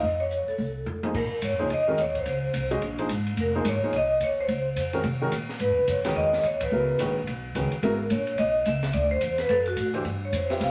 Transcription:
Already playing: D#5
0.02 F2
0.20 C#5
0.31 closed hi-hat
0.48 A4, muted upright bass stroke, open hi-hat
0.58 C2, open hi-hat
0.86 F2, high tom
1.03 F3 A#3 D#4 G#4 C5, high tom
1.14 A#2 A#4, kick, crash
1.42 G#2 C#5, hi-hat pedal, ride
1.51 F2
1.59 C#2 F3 A#3 D#4 G#4 C5
1.70 F2 D#5, ride
1.88 D#3 G#3 C#4 F#4 A#4
1.98 D#2 C#5, hi-hat pedal, ride
2.15 C5, kick, ride
2.26 C#2, ride
2.53 C2, hi-hat pedal, ride
2.71 G#3 C#4 F#4 C5 D#5, ride
2.81 A#1, ride
2.98 F3 A#3 D#4 G#4 C5, ride
3.09 G#1, hi-hat pedal, ride
3.27 ride
3.37 F1 A#4, ride
3.55 F3 A#3 D#4 G#4 C5
3.65 G#1 C#5, hi-hat pedal, ride
3.82 F3 A#3 D#4 G#4 C5, muted upright bass stroke
3.93 C2 D#5, ride
4.20 D#2 C#5, hi-hat pedal, ride
4.41 C5
4.48 C#2, ride
4.76 F2, hi-hat pedal, ride
4.93 D#3 G#3 C#4 F#4 A#4, ride
5.03 C3, ride
5.21 D#3 G#3 C#4 F#4 A#4
5.32 A#2, hi-hat pedal, ride
5.49 snare
5.60 G#2 B4, ride
5.69 E2
5.79 C#2
5.87 F#2 C#5, hi-hat pedal, ride
5.97 E2
6.05 C#2 D#3 G#3 C#4 F#4 B4, snare, ride
6.15 E2 D#5
6.33 snare
6.43 D#2 C#5, hi-hat pedal, ride
6.60 B4, kick, ride
6.71 C#2 C#3 F#3 B3 E4 A#4
6.99 A#1 D#3 G#3 C#4 F#4 B4, hi-hat pedal, ride
7.27 B1, ride
7.55 C#2 D#3 G#3 C#4 F#4 B4, hi-hat pedal, ride
7.72 ride
7.82 G#1 C#3 F#3 B3 E4 A#4, ride
8.10 A#1 C#5, hi-hat pedal, ride
8.27 ride
8.38 B1 D#5, ride
8.65 C#2 E5, hi-hat pedal, ride
8.83 snare, ride
8.93 D2 D5, ride
9.11 C5
9.21 E2, hi-hat pedal, ride
9.38 B4, snare, ride
9.49 F#2 A4, ride
9.66 F#4, ride
9.76 A2, hi-hat pedal, ride
9.94 E3 A3 D4 G4 C5, ride
10.05 G2, ride
10.25 C#5
10.32 F2 C5, hi-hat pedal, ride
10.50 G3 C4 F4 B4 E5, snare, ride
10.60 C2 F5, snare, ride

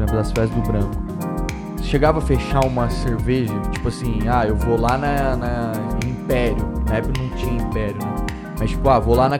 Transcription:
Already playing: C2 C3 F3 G#3 D#4
0.07 F3 A#3 D#4 G#4, cabasa
0.24 F1, cabasa
0.36 C4, finger snap, kick, cabasa
0.50 F1 F3 A#3 D#4 F4, djembe slap, cabasa
0.64 G#3, cabasa
0.80 F3, djembe bass, cabasa
0.93 F1, kick, cabasa
1.09 D#3, djembe tone, cabasa
1.19 F3 A#3 C4 D#4, cabasa
1.23 G4
1.37 F1, cabasa
1.49 G#3, finger snap, kick, cabasa
1.66 cabasa
1.77 F1 F3, cabasa
1.94 djembe slap, cabasa
2.05 F3 A#3 C4 D#4 G#4, kick, cabasa
2.22 C2, djembe tone, cabasa
2.33 F3 G#3 A#3 D#4 G#4, cabasa
2.50 F1 F3, djembe tone, cabasa
2.62 finger snap, kick, cabasa
2.78 F1 D#3 F3 A#3 D#4 F4, djembe tone, cabasa
2.90 C4, djembe bass, cabasa
3.07 djembe slap, cabasa
3.19 F1 G3 A#3 D#4, kick, cabasa
3.35 djembe tone, cabasa
3.45 F3 G3 A#3 D#4 G4, cabasa
3.64 F1, cabasa
3.76 C4, finger snap, kick, cabasa
3.92 cabasa
4.04 F1 A#3, cabasa
4.20 G3, djembe slap, cabasa
4.31 F3 A#3 D#4 A#4, kick, cabasa
4.48 C2 D#3, djembe tone, cabasa
4.59 F3 A#3 C4 D#4 A#4, cabasa
4.77 F1, cabasa
4.89 A#3, finger snap, kick, cabasa
5.03 F1 F3 A#3 D#4 F4, djembe slap, cabasa
5.17 G3, cabasa
5.33 djembe bass, cabasa
5.45 F1 C4, kick, cabasa
5.62 djembe tone, cabasa
5.72 F3 A#3 D#4 G4, cabasa
5.90 F1 G3, cabasa
6.02 finger snap, kick, cabasa
6.18 D#3, cabasa
6.30 F1 C4, cabasa
6.46 djembe slap, cabasa
6.58 F3 A#3 D#4 A#4, kick, cabasa
6.75 C2, djembe tone, cabasa
6.86 F3 G3 A#3 D#4 A#4, cabasa
7.03 F1, djembe tone, cabasa
7.15 C4, finger snap, kick, cabasa
7.30 F1 F3 A#3 D#4 F4, djembe tone, cabasa
7.43 A#3, djembe tone, djembe bass, cabasa
7.59 G3, djembe slap, cabasa
7.72 F1 F3 G#3 C4 D#4, kick, cabasa
7.87 djembe tone, cabasa
7.98 F3 G#3 A#3 D#4 G4, cabasa
8.16 F1 F3, cabasa
8.28 finger snap, kick, cabasa
8.45 D#3, cabasa
8.57 F1 C4, cabasa
8.74 djembe slap, cabasa
8.84 F3 G#3 A#3 D#4 G#4, kick, cabasa
9.01 C2, djembe tone, cabasa
9.12 D#3 F3 A#3 D#4 G#4, cabasa

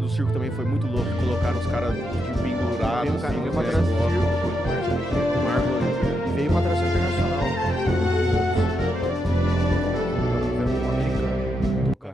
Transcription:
Already playing: A4 C5
0.01 E2 A2
0.11 A2
0.18 A2
0.24 E2 A2 A3 E4 A4
0.35 A2
0.43 A2 B4
0.47 E2 A2 B3 E4 B4
0.58 A2
0.63 A2 C4 C5
0.73 E2 A2 E4
0.79 A2 D4 D5
0.88 A2
0.94 F1 F2 G3 A#3 A#4 D5, concert bass drum, snare, crash
0.98 D4
1.19 F1 F2, snare
1.30 snare
1.42 F1 F2 D5, concert bass drum, snare
1.54 snare
1.65 F1 F2, snare
1.87 F1 F2 C5 G5, concert bass drum
1.92 G4
2.03 F5
2.08 F4
2.12 F1 F2, snare
2.18 E4 E5
2.35 F1 F2 D4 A#4 D5, concert bass drum, snare
2.59 F1 F2
2.71 snare
2.81 F1 F2 A4, concert bass drum, snare
3.05 F1 F2 A3 A4, snare
3.17 snare
3.28 F1 F2 A#3 G4 A#4, concert bass drum, snare
3.43 C4 C5
3.47 F2 C5
3.52 F1, snare
3.57 D4 D5
3.62 D5, snare
3.72 F1 F2 F3 A#3 D4 D5, concert bass drum, snare, crash
3.76 A#4 D5
3.97 F1 F2, snare
4.09 snare
4.20 F1 F2, concert bass drum, snare
4.31 snare
4.43 F1 F2, snare
4.65 F1 F2 G4 C5 G5, concert bass drum
4.81 F4 F5
4.88 F1 F2, snare
4.96 E4 E5
5.10 F1 F2 D4 D5, concert bass drum, snare
5.34 F1 F2
5.47 snare
5.57 F1 F2 A#4, concert bass drum, snare
5.80 F1 F2 C4 C5, snare
5.92 snare
6.02 F1 F2 A#3 A#4, concert bass drum, snare
6.26 F1 F2, snare
6.38 snare
6.48 F1 F2 C3 A3 F4 A4 F5, concert bass drum, snare, crash
6.73 snare
6.84 snare
6.95 F1 F2 C5, concert bass drum, snare
7.07 snare
7.18 F1 F2, snare
7.40 F1 F2 A#4 A#5, concert bass drum
7.55 A4 A5
7.64 F1 F2, snare
7.70 G4 G5
7.85 F1 F2 F#4 A4 F#5, concert bass drum, snare
7.89 F#5
8.22 snare
8.33 F1 F2, concert bass drum, snare
8.55 F1 F2 A3 A4, snare
8.68 snare
8.78 F1 F2 A#3 A#4 D5, concert bass drum, snare
8.93 C4 C5
9.02 F1 F2, snare
9.09 D4 D5
9.14 snare
9.24 F1 F2 B2 G3 D4 B4 D5, concert bass drum, snare, crash
9.48 snare
9.59 snare
9.71 B4, concert bass drum, snare
9.82 snare
9.94 A3 A4, snare
10.18 B1 B2 D5, concert bass drum
10.42 snare
10.66 C2 C3 E3 G3 G4 E5, concert bass drum, snare
10.74 C3
10.83 C3
10.98 C3
11.07 C3
11.15 C3 E5, concert bass drum, snare
11.23 C3
11.31 C3
11.37 C3 D5
11.45 C3
11.52 C3
11.60 C3 E5, concert bass drum, snare
11.68 C3
11.76 C3
11.83 C3
11.88 F5

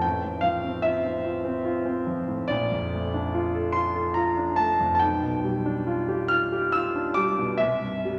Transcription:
0.02 A1 G5
0.24 A2
0.41 F3 F5
0.64 C4
0.82 F4 E5
1.05 C4
1.25 F4
1.45 C4
1.65 F4
1.85 C4
2.07 F3
2.28 A2
2.48 A#1 D5
2.72 F2
2.94 A3
3.14 D4
3.34 F4
3.54 A4
3.72 F4 C6
3.95 A4
4.14 F4 A#5
4.37 D4
4.56 A3 A5
4.80 F2
4.95 A5
4.99 B1 G5
5.22 B2
5.44 G3
5.66 D4
5.87 F4
6.08 G4
6.28 F4 F6
6.52 G4
6.72 F4 E6
6.96 D4
7.14 G3 D6
7.38 B2
7.58 C2 E5
7.82 G2
8.05 G3

